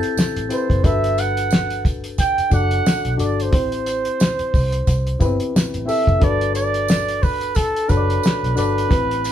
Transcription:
Already playing: C4 E4 G4 A4 B4
0.00 G6, closed hi-hat
0.17 muted fingered electric bass stroke, snare, tambourine
0.36 A1, closed hi-hat
0.49 C4 E4 G4 B4 C5, closed hi-hat, tambourine
0.70 F#1, kick, closed hi-hat
0.83 G1 D4 F#4 A4 B4 E5, kick, closed hi-hat, tambourine
1.04 closed hi-hat
1.18 F#5, closed hi-hat, tambourine
1.37 closed hi-hat
1.51 snare, tambourine
1.70 closed hi-hat
1.85 kick, closed hi-hat, tambourine
2.04 closed hi-hat
2.18 G5, kick, closed hi-hat, tambourine
2.38 muted fingered electric bass stroke, closed hi-hat
2.50 F#1 D4 F#4 A4 D5 F#5, kick, closed hi-hat, tambourine
2.71 closed hi-hat
2.86 snare, tambourine
3.05 B1, closed hi-hat
3.17 G1 D4 F#4 A4 D5, closed hi-hat, tambourine
3.23 D5
3.40 C5, closed hi-hat
3.51 A1 C4 E4 G4 C5, kick, closed hi-hat
3.72 closed hi-hat
3.86 closed hi-hat, tambourine
4.05 closed hi-hat
4.20 snare, tambourine
4.39 muted fingered electric bass stroke, closed hi-hat
4.54 C2, kick, open hi-hat, tambourine
4.72 closed hi-hat
4.87 C2, kick, closed hi-hat, tambourine
5.07 closed hi-hat
5.19 G1 B3 E4 G4 B4, kick, closed hi-hat, tambourine
5.26 C4
5.40 closed hi-hat
5.55 muted fingered electric bass stroke, snare, tambourine
5.74 A1, closed hi-hat
5.86 C4 E4 G4 A4 E5, open hi-hat, tambourine
6.07 F#1, kick, closed hi-hat
6.20 G1 D4 F#4 A4 B4, kick, closed hi-hat
6.24 D5
6.41 closed hi-hat
6.55 D5, closed hi-hat, tambourine
6.74 closed hi-hat
6.88 snare, tambourine
7.08 closed hi-hat
7.23 B4, kick, open hi-hat, tambourine
7.41 closed hi-hat
7.55 A4, kick, closed hi-hat, tambourine
7.76 closed hi-hat
7.88 F#1 D4 F#4 A4 B4 C#5, kick, closed hi-hat, tambourine
7.97 D5
8.10 closed hi-hat
8.23 snare, tambourine
8.43 B1, closed hi-hat
8.56 G1 D4 F#4 A4 B4 D5, closed hi-hat, tambourine
8.78 closed hi-hat
8.89 A1 C4 E4 G4 B4, kick, closed hi-hat, tambourine
9.11 closed hi-hat
9.24 closed hi-hat, tambourine

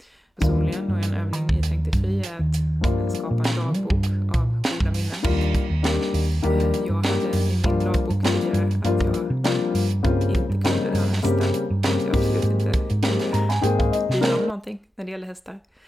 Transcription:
0.40 D#2 D#3 G3 A#3 D4 F4, kick, closed hi-hat
0.72 closed hi-hat
0.88 G2
1.03 closed hi-hat
1.33 D#3, closed hi-hat
1.49 D#2, kick
1.63 closed hi-hat
1.93 G2, kick, closed hi-hat
2.23 closed hi-hat
2.39 D#2
2.54 closed hi-hat
2.81 G2 F3 G3 A#3 D4 F4, kick, closed hi-hat
3.14 muted fingered electric bass stroke, closed hi-hat
3.31 A#2
3.44 snare, closed hi-hat
3.74 G3, closed hi-hat
3.90 G2, kick
4.03 closed hi-hat
4.34 A#2, kick, closed hi-hat
4.64 snare, closed hi-hat
4.80 G2, kick
4.94 open hi-hat
5.12 snare
5.23 D#2 D#3 G3 A#3 D4 F4, kick, crash
5.41 closed hi-hat
5.55 kick, closed hi-hat
5.70 D#2
5.83 D#3 G3 A#3 D4 G4, snare, closed hi-hat
6.02 snare
6.14 D#2, open hi-hat
6.42 D#2 D#3 G3 A#3 D4 G4, closed hi-hat
6.60 closed hi-hat
6.74 closed hi-hat
6.89 G2
7.03 D#3 G3 A#3 D4 G4, snare, closed hi-hat
7.20 closed hi-hat
7.33 F#2, open hi-hat
7.64 G2 F3 G3 A#3 D4 F4, kick, closed hi-hat
7.80 closed hi-hat
7.94 kick, closed hi-hat
8.10 G2, closed hi-hat
8.23 F3 G3 A#3 D4 F4, snare, closed hi-hat
8.41 closed hi-hat
8.53 G2, closed hi-hat
8.71 closed hi-hat
8.84 G2 F3 G3 A#3 D4 F4, closed hi-hat
9.00 kick, closed hi-hat
9.14 closed hi-hat
9.30 C3
9.44 F3 G3 A#3 D4 F4, snare, closed hi-hat
9.74 G2, open hi-hat
9.91 closed hi-hat
10.03 G2 C#3 G3 A#3 C4 F4, kick, closed hi-hat
10.21 closed hi-hat
10.35 kick, closed hi-hat
10.49 G2
10.64 C#3 G3 A#3 C4 D#4, snare, closed hi-hat
10.94 G2, open hi-hat
11.13 snare
11.23 G2 C#3 G3 A#3 C4 G4, closed hi-hat
11.41 snare, closed hi-hat
11.54 closed hi-hat
11.70 G2
11.83 C#3 G3 A#3 C4 G4, snare, closed hi-hat
12.00 closed hi-hat
12.12 G#2 D#3 G#3 A#3 C4 G4, kick, open hi-hat
12.42 G#2, closed hi-hat
12.60 closed hi-hat
12.73 kick, closed hi-hat
12.90 G#2, closed hi-hat
13.02 D#3 G#3 A#3 C4 G4, snare, closed hi-hat
13.19 snare, closed hi-hat
13.33 G#2 A#5, closed hi-hat
13.49 G#5, snare, closed hi-hat
13.61 G#2 D#3 G#3 A#3 C4 G#4 G5, closed hi-hat
13.79 F5, kick, closed hi-hat
13.92 D#5, closed hi-hat
14.09 C3, snare
14.20 D#3 G#3 A#3 C4 A#4 D5, snare, closed hi-hat

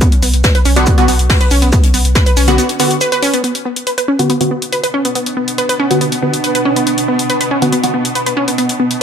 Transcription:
0.01 B3, kick, closed hi-hat, shaker
0.12 closed hi-hat
0.23 B1 B3, open hi-hat, shaker
0.34 B1, closed hi-hat
0.44 B4, kick, snare, closed hi-hat, shaker
0.55 B4, closed hi-hat
0.65 B1 C#4, open hi-hat, shaker
0.76 B1 D3 B3 F#4, snare, closed hi-hat
0.86 B3, kick, closed hi-hat, shaker
0.98 D3 B3 F#4, closed hi-hat
1.08 B1 B3, open hi-hat, shaker
1.19 B1, closed hi-hat
1.30 B4, kick, snare, closed hi-hat, open hi-hat
1.41 B4, closed hi-hat
1.50 B1 C#4, open hi-hat, shaker
1.62 B1 B3, closed hi-hat
1.72 B3, kick, closed hi-hat, shaker
1.84 closed hi-hat
1.94 B1 B3, open hi-hat, shaker
2.05 B1, closed hi-hat
2.15 B4, kick, snare, closed hi-hat, shaker
2.26 B4, closed hi-hat
2.37 B1 C#4, open hi-hat, shaker
2.47 B1 D3 B3 F#4, snare, closed hi-hat
2.58 B3, closed hi-hat, shaker
2.69 closed hi-hat
2.79 D3 B3 F#4, open hi-hat, shaker
2.91 closed hi-hat
3.01 B4, closed hi-hat, shaker
3.12 B4, closed hi-hat
3.23 C#4, open hi-hat, shaker
3.34 B3, closed hi-hat
3.44 B2 B3 D4, closed hi-hat
3.55 closed hi-hat
3.65 B3
3.76 closed hi-hat
3.84 B4, closed hi-hat
3.98 B4, closed hi-hat
4.08 C#4
4.19 D3 B3 F#4, closed hi-hat
4.30 B3, closed hi-hat
4.41 D3 B3 F#4 F#5, closed hi-hat
4.51 B3
4.62 closed hi-hat
4.73 B4, closed hi-hat
4.84 B4, closed hi-hat
4.94 C#4
5.05 B3, closed hi-hat
5.15 B3, closed hi-hat
5.26 closed hi-hat
5.37 B3
5.48 closed hi-hat
5.58 B4, closed hi-hat
5.69 B4, closed hi-hat
5.80 C#4
5.91 D3 B3 F#4, closed hi-hat
6.01 B3, closed hi-hat
6.12 closed hi-hat
6.22 D3 B3 F#4
6.34 closed hi-hat
6.44 B4, closed hi-hat
6.55 B4, closed hi-hat
6.65 C#4
6.76 B3, closed hi-hat
6.87 B3, closed hi-hat
6.98 closed hi-hat
7.08 B3
7.19 closed hi-hat
7.30 B4, closed hi-hat
7.41 B4, closed hi-hat
7.51 C#4
7.62 D3 B3 F#4, closed hi-hat
7.72 B3, closed hi-hat
7.83 D3 B3 F#4, closed hi-hat
7.94 B3
8.05 closed hi-hat
8.15 B4, closed hi-hat
8.26 B4, closed hi-hat
8.37 C#4
8.48 B3, closed hi-hat
8.58 B3, closed hi-hat
8.69 closed hi-hat
8.80 B3
8.91 closed hi-hat

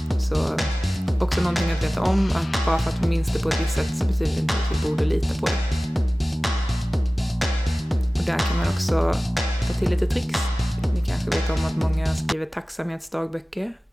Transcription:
0.11 kick, closed hi-hat
0.23 closed hi-hat
0.35 D#2, open hi-hat
0.47 D#2, closed hi-hat
0.59 kick, clap, closed hi-hat
0.71 closed hi-hat
0.84 F#2, open hi-hat
0.96 F#2, closed hi-hat
1.08 kick, closed hi-hat
1.20 closed hi-hat
1.32 D#2, clap, open hi-hat
1.44 D#2, closed hi-hat
1.57 kick, clap, closed hi-hat
1.81 A#1, open hi-hat
1.93 A#1, closed hi-hat
2.06 kick, closed hi-hat, crash
2.18 closed hi-hat
2.30 D#2, open hi-hat
2.42 D#2, closed hi-hat
2.54 kick, clap, closed hi-hat
2.79 A#1, open hi-hat
2.91 A#1, closed hi-hat
3.03 kick, closed hi-hat
3.15 closed hi-hat
3.27 A#1, open hi-hat
3.40 A#1, closed hi-hat
3.52 kick, clap, closed hi-hat
3.76 D#2, open hi-hat
3.89 D#2, closed hi-hat
4.01 kick, closed hi-hat
4.13 closed hi-hat
4.25 D#2, open hi-hat
4.37 D#2, closed hi-hat
4.50 kick, clap, closed hi-hat
4.74 D#2, open hi-hat
4.86 D#2, closed hi-hat
4.98 kick, closed hi-hat
5.11 closed hi-hat
5.23 D#2, open hi-hat
5.35 D#2, closed hi-hat
5.47 kick, clap, closed hi-hat
5.71 D#2, open hi-hat
5.84 D#2, closed hi-hat
5.96 kick, closed hi-hat
6.08 closed hi-hat
6.20 D#2, open hi-hat
6.32 D#2, closed hi-hat
6.45 kick, clap, closed hi-hat
6.69 A#1, open hi-hat
6.81 A#1, closed hi-hat
6.93 kick, closed hi-hat
7.06 closed hi-hat
7.18 A#1, open hi-hat
7.30 A#1, closed hi-hat
7.42 kick, clap, closed hi-hat
7.67 D#2, open hi-hat
7.79 D#2, closed hi-hat
7.91 kick, closed hi-hat
8.03 closed hi-hat
8.15 D#2, open hi-hat
8.27 D#2, closed hi-hat
8.40 kick, clap, closed hi-hat
8.64 F#2, open hi-hat
8.76 F#2, closed hi-hat
8.89 kick, closed hi-hat
9.01 closed hi-hat
9.13 A#1, open hi-hat
9.25 A#1, closed hi-hat
9.37 kick, clap, closed hi-hat
9.62 A#1, open hi-hat
9.74 A#1, closed hi-hat
9.86 kick, closed hi-hat
9.98 closed hi-hat
10.11 D#2, open hi-hat
10.23 D#2, closed hi-hat
10.35 kick, clap, closed hi-hat
10.59 A#1, open hi-hat
10.71 A#1, closed hi-hat
10.84 kick, closed hi-hat
10.96 closed hi-hat
11.08 A#1, open hi-hat
11.20 A#1, closed hi-hat
11.33 kick, clap, closed hi-hat
11.57 D#2, open hi-hat
11.69 D#2, closed hi-hat
11.81 kick, closed hi-hat
11.93 closed hi-hat
12.06 D#2, open hi-hat
12.18 D#2, closed hi-hat

